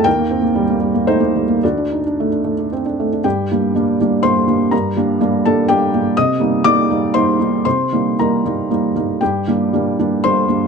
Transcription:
X:1
M:3/4
L:1/16
Q:1/4=118
K:Gm
V:1 name="Felt piano"
[Bg]8 [Ec]4 | [^Fd]8 z4 | [Gg]8 [cc']4 | [Bb]6 [Aa]2 [Gg]4 |
[ee']4 [dd']4 [cc']4 | [cc']4 [Bb]6 z2 | [Gg]8 [cc']4 |]
V:2 name="Felt piano"
E,, B, C B, G, B, G, B, A, B, G, B, | D,, D E D A, D A, D C D A, D | G,,2 [G,B,D]2 [G,B,D]2 [G,B,D]2 [G,B,D]2 [G,B,D]2 | G,,2 [G,B,D]2 [G,B,D]2 [G,B,D]2 [G,B,D]2 [G,B,D]2 |
C,2 [G,B,E]2 [G,B,E]2 [G,B,E]2 [G,B,E]2 [G,B,E]2 | C,2 [G,B,E]2 [G,B,E]2 [G,B,E]2 [G,B,E]2 [G,B,E]2 | G,,2 [G,B,D]2 [G,B,D]2 [G,B,D]2 [G,B,D]2 [G,B,D]2 |]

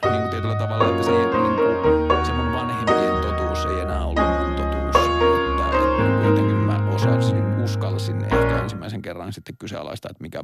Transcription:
X:1
M:4/4
L:1/16
Q:1/4=116
K:Bbm
V:1 name="Upright piano"
[Ge]4 z2 [Fd]2 [DB]2 [Ec]2 [DB]2 B2 | [Gd]6 [Ge]8 z2 | [Ae]4 z2 [Fd]2 [DB]4 [Ec]4 | [EB]12 z4 |
[A,DB]2 z12 z2 |]
V:2 name="Upright piano"
z6 [G,B,D]6 z2 [E,B,E]2- | [E,B,E]6 [G,B,E]2 z8 | [F,A,D]2 z12 [A,B,C]2- | [A,B,C]4 z2 [A,B,C]2 z8 |
B,,,2 z12 z2 |]
V:3 name="Tine electric piano" clef=bass
G,,3 A,,3 G,,3 z F,,4 E,,2 | E,,3 F,,3 F,,2 E,,6 D,,2- | D,,3 D,,3 E,,3 z D,,4 A,,2 | A,,3 A,,3 B,,2 A,,8 |
B,,,2 z12 z2 |]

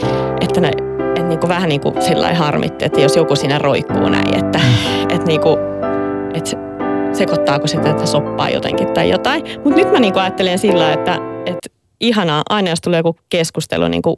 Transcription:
X:1
M:4/4
L:1/8
Q:1/4=62
K:G
V:1 name="Soft synth lead"
A G4- G G A | e3 d e3 d | d c4- c c c |]
V:2 name="Grand piano"
[CEG]2 [CEG]2 [CEf]2 [CEG]2 | [B,DG]2 [B,DG]2 [B,DG]2 [B,DG]2 | [CEGA]2 [CEA]2 [CEF]2 [CEA]2 |]
V:3 name="Grand piano" clef=bass
[C,,C,]8 | [G,,,G,,]8 | [A,,,A,,]8 |]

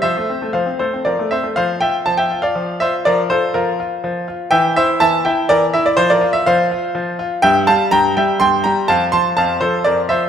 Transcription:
X:1
M:3/4
L:1/16
Q:1/4=123
K:F
V:1 name="Grand piano"
[ce]4 [cf]2 [Ac]2 [Bd]2 [ce]2 | [cf]2 [eg]2 a [eg]2 [df]3 [ce]2 | [Bd]2 [Ac]2 [FB]2 z6 | [eg]2 [ce]2 [ea]2 [eg]2 [Bd]2 e d |
c [Bd]2 e [cf]6 z2 | [eg]2 [fa]2 [gb]2 [eg]2 [gc']2 [gb]2 | [fa]2 [ac']2 [fa]2 [Ac]2 [Bd]2 [ce]2 |]
V:2 name="Grand piano" clef=bass
F, A, C A, F, C A, C F, A, C A, | F,2 F2 F,2 F2 F,2 F2 | F,2 F2 F,2 F2 F,2 F2 | E,2 E2 E,2 E2 E,2 E2 |
F,2 F2 F,2 F2 F,2 F2 | G,,2 G,2 G,,2 G,2 G,,2 G,2 | F,,2 F,2 F,,2 F,2 F,,2 F,2 |]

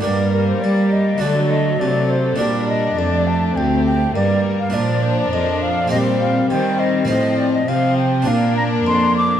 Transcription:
X:1
M:4/4
L:1/16
Q:1/4=102
K:Gm
V:1 name="Flute"
d2 B c d2 e2 d2 e2 d2 c2 | d2 e2 d2 a2 g2 g2 d3 f | [K:Bb] d2 c d e2 f2 e2 f2 g2 e2 | e2 d e f2 g2 f2 b2 c'2 d'2 |]
V:2 name="Violin section"
B4 G4 A4 A4 | B4 G4 G4 B4 | [K:Bb] B8 c4 c4 | c4 c4 B8 |]
V:3 name="Harpsichord"
[DGB]8 [D^FA]8 | [DGB]16 | [K:Bb] [DFB]8 [CGc]8 | [CFc]8 [DFB]8 |]
V:4 name="Harpsichord" clef=bass
G,,4 G,4 D,4 C,4 | B,,4 F,,4 D,,4 G,,4 | [K:Bb] B,,4 F,,4 B,,4 E,4 | A,,4 C,4 B,,4 F,,4 |]
V:5 name="Violin section"
B,8 A,4 A,4 | D8 C4 B,4 | [K:Bb] D8 C4 C4 | C4 C4 D8 |]
V:6 name="Viola section" clef=bass
G,8 ^F,8 | G,4 A,8 G,4 | [K:Bb] F,8 G,4 G,4 | F,4 F,4 B,8 |]
V:7 name="Cello section" clef=bass
G,,4 G,4 D,4 C,4 | B,,4 F,,4 D,,4 G,,4 | [K:Bb] B,,4 F,,4 B,,4 E,4 | A,,4 C,4 B,,4 F,,4 |]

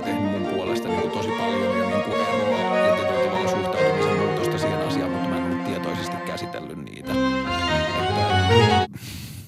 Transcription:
X:1
M:6/8
L:1/16
Q:3/8=96
K:Bb
V:1 name="Violin"
b12 | [K:Bbm] d' b d' b d' b d' b d' b d' b | b d' b d' b d' b d' b d' b d' | b c' b c' b c' b c' b c' b c' |
=a c' a c' a c' a c' a c' a c' | z6 c4 f2 | e2 f g a2 g2 b a g2 |]
V:2 name="Violin"
f z2 d f z B d f d B d | [K:Bbm] d f d f d f d f d f d f | d g d g d g d g d g d g | e g e g e g e g e g e g |
c f c f c f c f c f c f | z6 C4 F2 | E2 F G A2 G2 B A G2 |]
V:3 name="Cello"
D2 E F G2 F2 A G A2 | [K:Bbm] B2 c2 d2 e2 d2 c2 | B2 e2 d2 c2 B2 z2 | c2 A2 G2 F2 E2 D2 |
C6 z6 | z6 C,,4 F,,2 | E,,2 F,, G,, A,,2 G,,2 B,, A,, G,,2 |]
V:4 name="Viola"
B, z2 B, B, z B, B, B, B, B, B, | [K:Bbm] B,4- B, z B,4- B, z | G,4- G, z G,4- G, z | E,4- E, z E,4- E, z |
F,4- F, z F,4- F, z | z6 C4 F2 | E2 F G A2 G2 B A G2 |]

